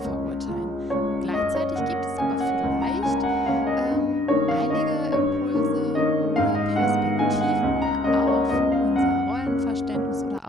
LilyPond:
<<
  \new Staff \with { instrumentName = "Grand piano" } { \time 3/4 \key fis \major \tempo 4 = 140 cis''2 cis''4 | dis''8 cis''8 fis''4 gis''8 fis''8~ | fis''8 ais''8 gis''8 fis''8 eis''8 dis''8~ | dis''4 cis''8 eis''8 dis''4 |
cis''4. r8 dis''4 | eis''8 dis''8 fis''4 gis''8 fis''8~ | fis''8 ais''8 dis''8 cis''8 dis''8 eis''8 | fis''2. | }
  \new Staff \with { instrumentName = "Grand piano" } { \clef bass \time 3/4 \key fis \major cis,4 <cis gis eis'>4 <cis gis eis'>4 | fis,4 <cis ais cis'>4 <cis ais cis'>4 | cis,4 <cis ais cis'>4 <cis ais cis'>4 | g,4 <dis ais cis'>4 <dis ais cis'>4 |
g,4 <dis ais cis'>4 <dis ais cis'>4 | gis,4 <dis gis b>4 <dis gis b>4 | cis,4 <cis ais cis'>4 <cis, cis b cis'>4 | fis,4 <cis ais cis'>4 <cis ais cis'>4 | }
>>